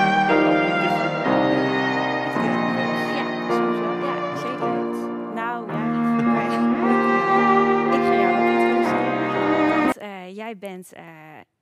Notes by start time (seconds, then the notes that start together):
Already playing: D#2 D#3 G3 G5
0.29 F3 G3 D#4 A#4 F5
1.24 C2 C3 D#3 G3 D#4 C5 D#5
2.35 A#1 A#2 D#3 D#5
3.49 D3 A#3 F4 D5 F5
4.61 A#3 F4 F5
5.69 D#2 A#3
6.26 A#2
6.82 A#3 G4 C5
7.35 A#2 A#4
7.85 F4 G4 C5
8.35 A#2 A#4
8.85 C2 D#4 C5
9.34 G2 G#4
9.84 C4 G4